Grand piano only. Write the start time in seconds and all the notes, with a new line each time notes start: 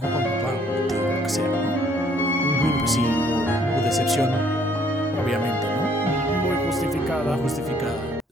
0.04 G#2
0.25 F3
0.46 G#3
0.67 C4
0.89 G#2
1.11 F3
1.32 G#3
1.53 C4
1.76 F2
1.97 F3
2.17 G#3
2.40 C#4
2.61 D#2
2.83 A#2
3.04 A#3
3.25 D#4
3.46 G#2
3.68 D#3
3.90 C4
4.10 D#4
4.32 G#2
4.54 D#3
4.75 C#4
4.97 D#4
5.18 G#2
5.40 D#3
5.62 C4
5.83 D#4
6.06 C#2
6.28 G#2
6.51 C#4
6.74 F4
6.97 D#2
7.19 A#2
7.43 A#3
7.65 D#4
7.88 D#2
8.10 A#2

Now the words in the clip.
juego con mi papá o con mi tío o lo que sea, ¿no? Y pues sí, hubo, hubo decepción obviamente, ¿no? Muy justificada. Muy justificada.